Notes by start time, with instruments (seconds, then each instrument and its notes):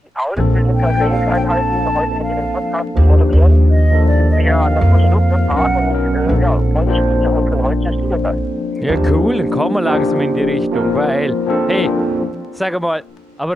0.36 upright bass A#1, tine electric piano F3 A#3 C4 D4 A4
0.74 flute G5
0.97 tine electric piano F3 A#3 C4 D4 A4
1.11 flute F5
1.36 flute G5
1.48 flute A5
2.22 flute F5
2.95 upright bass D#2, tine electric piano F3 A#3 D4 D#4 G4
3.33 upright bass D#2
3.70 flute D#5
3.91 tine electric piano F3 A#3 D4 D#4 A4
4.07 flute D5
4.31 flute D#5
4.45 flute F5
4.79 upright bass F2, tine electric piano F3 A#3 C4 D#4 A#4
5.19 flute F5
5.53 upright bass B1, tine electric piano F#3 B3 C#4 D#4 A#4, flute F#5
5.91 tine electric piano F#3 B3 C#4 D#4 A#4
6.26 upright bass A#1, tine electric piano F3 A#3 C4 D4 A4
6.87 tine electric piano F3 A#3 C4 D4 C5
8.88 upright bass D#2, tine electric piano F3 A#3 D4 D#4 G4
9.85 tine electric piano F3 A#3 D4 D#4 G4
10.72 tine electric piano F3 A#3 C4 D#4 A#4
11.46 tine electric piano F3 A#3 C4 D4 A4
11.84 tine electric piano F3 A#3 C4 D4 F4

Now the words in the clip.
die Pause zwischen den zwei Trainingseinheiten, heute mit den Podcast zu moderieren und sitze hier an der frischen Luft am Park und äh, ja, freue mich riesig auf unseren heutigen Studiogast. Ja, cool, dann kommen wir langsam in die Richtung, weil, hey, sag mal, aber